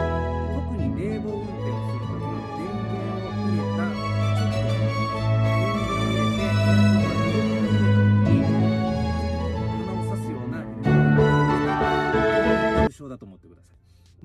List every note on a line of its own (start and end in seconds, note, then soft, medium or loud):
0.00 0.56 E1 medium
0.00 0.56 E2 medium
0.00 0.45 B2 medium
0.00 0.12 E4 medium
0.00 0.14 E4 medium
0.00 0.44 E5 medium
0.00 0.58 E5 medium
0.00 0.44 G#5 medium
0.00 0.56 G#5 medium
0.00 0.44 B5 medium
0.00 0.56 B5 medium
0.46 0.58 B3 medium
0.46 0.57 G#4 medium
0.78 1.34 A1 soft
0.78 1.34 A2 soft
0.78 1.69 A2 medium
0.78 0.86 E4 soft
0.78 0.86 E5 medium
1.09 1.16 F#4 soft
1.09 1.16 F#5 medium
1.26 1.41 A4 soft
1.26 1.42 A5 medium
1.41 1.97 A1 soft
1.41 1.97 A2 soft
1.41 1.57 G#4 medium
1.41 2.00 C#5 medium
1.41 1.48 G#5 medium
1.57 1.73 B4 soft
1.57 1.73 B5 medium
1.71 1.88 A4 medium
1.71 1.88 A5 medium
1.88 1.94 C#5 soft
1.88 1.94 C#6 medium
2.01 2.59 A1 medium
2.01 2.59 A2 medium
2.01 2.94 A2 medium
2.01 2.08 B4 medium
2.01 3.90 D5 medium
2.01 2.09 B5 medium
2.19 2.34 A4 soft
2.19 2.34 A5 medium
2.33 2.65 G#4 medium
2.33 2.66 G#5 medium
2.65 3.21 A1 medium
2.65 3.21 A2 medium
2.65 2.97 F#4 soft
2.65 2.97 F#5 medium
2.97 3.12 E4 medium
2.97 3.13 E5 medium
3.11 3.28 F#4 medium
3.11 3.29 F#5 medium
3.28 3.83 G#1 medium
3.28 3.83 G#2 medium
3.28 3.59 G#4 medium
3.28 3.60 G#5 medium
3.59 3.90 B4 medium
3.59 3.90 B5 medium
3.90 4.45 G#1 medium
3.90 4.45 G#2 medium
3.90 4.20 C#5 medium
3.90 4.51 E5 medium
3.90 4.21 C#6 medium
4.21 4.37 D5 medium
4.21 4.27 D6 medium
4.36 4.42 F#5 medium
4.36 4.43 F#6 medium
4.51 5.08 A1 medium
4.51 5.07 A2 medium
4.51 5.15 C#5 medium
4.51 4.67 E5 medium
4.51 4.58 E6 loud
4.67 4.83 D5 medium
4.67 4.74 D6 medium
4.82 5.14 C#5 medium
4.82 5.14 C#6 medium
5.13 5.70 A1 medium
5.13 5.69 A2 medium
5.13 5.21 A4 medium
5.13 5.77 E5 medium
5.13 5.23 A5 medium
5.44 5.53 C#5 medium
5.44 5.76 C#6 loud
5.76 6.35 A1 medium
5.76 6.35 A2 medium
5.76 6.37 D5 medium
5.76 6.39 D5 medium
5.76 6.39 D6 loud
6.38 7.01 G#1 medium
6.38 7.01 G#2 medium
6.38 7.00 B4 medium
6.38 7.00 E5 loud
6.38 7.02 E6 loud
7.00 7.62 A1 medium
7.00 7.59 A2 medium
7.00 7.62 A2 medium
7.00 7.62 C#5 loud
7.00 7.32 C#5 medium
7.00 7.28 C#6 loud
7.28 7.37 D6 medium
7.32 7.64 A4 medium
7.36 7.46 C#6 medium
7.45 7.55 B5 medium
7.53 7.63 C#6 medium
7.62 8.26 G#1 medium
7.62 8.26 G#2 medium
7.62 7.95 B4 medium
7.62 8.25 B4 medium
7.62 7.94 B5 loud
8.25 8.86 A1 medium
8.25 8.86 A2 medium
8.25 8.41 E4 medium
8.25 9.56 C#5 medium
8.25 8.32 E5 medium
8.42 8.59 G#4 medium
8.42 8.58 G#5 medium
8.58 8.90 F#4 medium
8.58 8.90 F#5 medium
8.89 9.54 E1 medium
8.89 9.54 E2 medium
8.89 9.38 G#4 medium
8.89 9.39 G#5 medium
9.38 9.45 B4 medium
9.38 9.56 B5 medium
9.54 10.65 A1 medium
9.54 10.14 A2 medium
9.54 10.19 A4 medium
9.54 10.52 A4 medium
9.54 10.21 A5 medium
10.20 10.51 B2 medium
10.54 10.86 A2 medium
10.84 10.94 D2 medium
10.84 11.77 D3 loud
10.84 12.87 A3 medium
10.84 12.08 D4 medium
10.84 10.94 D4 medium
10.84 11.18 F#4 loud
10.84 10.94 F#4 medium
10.84 10.93 A4 medium
10.84 12.87 A4 medium
10.84 10.93 F#5 loud
10.84 11.19 F#5 medium
11.16 11.26 D2 medium
11.16 11.29 A3 medium
11.16 11.26 D4 medium
11.16 11.25 F#4 medium
11.16 11.26 F#4 medium
11.16 11.24 A4 medium
11.16 11.29 A4 medium
11.16 11.50 B4 loud
11.16 11.51 B5 medium
11.16 11.49 B5 loud
11.49 11.57 D2 medium
11.49 11.57 D4 medium
11.49 12.09 F#4 medium
11.49 11.57 F#4 medium
11.49 11.58 F#4 medium
11.49 11.65 A4 medium
11.49 11.58 A4 medium
11.49 11.66 A5 loud
11.49 11.67 A5 medium
11.65 11.80 G4 medium
11.65 11.83 G5 medium
11.65 11.73 G5 loud
11.80 11.89 D2 medium
11.80 11.92 A3 medium
11.80 11.89 D4 medium
11.80 11.88 F#4 medium
11.80 12.12 F#4 medium
11.80 11.89 F#4 medium
11.80 11.88 A4 medium
11.80 11.93 A4 medium
11.80 12.13 F#5 medium
11.80 12.13 F#5 loud
12.11 12.21 C#2 medium
12.11 12.21 A3 medium
12.11 12.74 E4 medium
12.11 12.87 E4 loud
12.11 12.21 E4 medium
12.11 12.21 A4 medium
12.11 12.44 A4 medium
12.11 12.87 E5 loud
12.44 12.53 C#2 medium
12.44 12.52 A3 medium
12.44 12.55 A3 medium
12.44 12.52 E4 medium
12.44 12.52 A4 medium
12.44 12.55 A4 medium
12.44 12.52 B4 medium
12.76 12.85 D2 medium
12.76 12.84 F#3 medium
12.76 12.84 D4 medium
12.76 12.87 F#4 medium
12.76 12.87 A4 loud
12.76 12.84 A4 medium